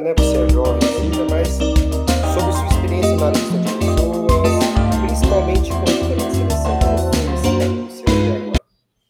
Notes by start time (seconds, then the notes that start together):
0.17 C2 C4 D#4 G4 A#4 D5, kick, closed hi-hat
0.34 closed hi-hat
0.49 muted clean electric guitar stroke, kick, closed hi-hat
0.65 D2 D#4 G4 A#4 D5, closed hi-hat
0.81 C4 D#4 A#4 D5, muted clean electric guitar stroke, snare, closed hi-hat, tambourine
0.97 D2, muted clean electric guitar stroke, closed hi-hat
1.12 D#4 G4 A#4 D5, closed hi-hat
1.28 D#2 D#4 G4 A#4 D5, closed hi-hat
1.44 C2, muted clean electric guitar stroke, closed hi-hat
1.60 C4 D#4 A#4 D5, muted clean electric guitar stroke
1.76 D2, kick, snare, closed hi-hat
1.91 A#4 D#5, muted clean electric guitar stroke, closed hi-hat
2.07 D#2 C5 F5, muted clean electric guitar stroke, snare, closed hi-hat, tambourine
2.23 D#4 G4 A#4 D5 D#5 G5
2.39 E2 D#4 G4 A#4 D5 F5 A#5, closed hi-hat
2.55 G5 C6, muted clean electric guitar stroke, closed hi-hat
2.71 F2 A3 D#4 G4 C5, kick, closed hi-hat
2.88 closed hi-hat
3.02 F2 A3 F4 G4 D#5, muted clean electric guitar stroke, closed hi-hat
3.18 A3 D#4 G4 C5, closed hi-hat
3.34 F3, muted clean electric guitar stroke, snare, closed hi-hat, tambourine
3.50 F3, muted clean electric guitar stroke
3.65 A3 D#4 G4 C5, snare, closed hi-hat
3.80 F2 A3 D#4 F4 G4 C5 D5, closed hi-hat
3.88 D#5
3.97 muted clean electric guitar stroke, kick, closed hi-hat
4.13 muted clean electric guitar stroke, closed hi-hat
4.29 F2 C6, kick, snare, closed hi-hat
4.44 A3 F4 G4 D#5 A5, muted clean electric guitar stroke, closed hi-hat
4.60 G5, muted clean electric guitar stroke, snare, closed hi-hat, tambourine
4.76 G2 A3 D#4 G4 D5 F5, kick
4.91 C2 A3 D#4 G4 C5 D#5, closed hi-hat
5.07 C#2, muted clean electric guitar stroke, closed hi-hat
5.22 D2 A3 C4 E4 F#4 C5, kick, closed hi-hat
5.30 D5
5.55 muted clean electric guitar stroke, kick, closed hi-hat
5.70 E2 A3 E4 F#4 C5, closed hi-hat
5.86 C4 E4 F#4 D5, muted clean electric guitar stroke, snare, closed hi-hat, tambourine
6.02 E2, muted clean electric guitar stroke, closed hi-hat
6.18 A3 E4 F#4 C5, closed hi-hat
6.33 F#2 A3 E4 F#4 C5, closed hi-hat
6.49 D2 E5 A5, muted clean electric guitar stroke, closed hi-hat
6.65 A3 E4 F#4 C5 F#5
6.80 E2 A3 E4 F#4 B4 C5 E5, kick, closed hi-hat
6.96 F#4 C5, muted clean electric guitar stroke, closed hi-hat
7.12 D2, muted clean electric guitar stroke, snare, closed hi-hat, tambourine
7.27 F#3 C4 F4 C5
7.43 F#2 F#3 A#3 C4 D4 F4 F#4 A#4 C5, closed hi-hat
7.60 muted clean electric guitar stroke, snare, closed hi-hat
8.06 G2 G#3 D#4 F4 B4, kick, snare, crash
8.54 G2 G#3 D#4 F4, kick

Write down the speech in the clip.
né? Você é jovem ainda, Sim. mas sobre sua experiência na área de gestão de pessoas e principalmente com recrutamento e seleção. Como foi esse caminho seu até agora?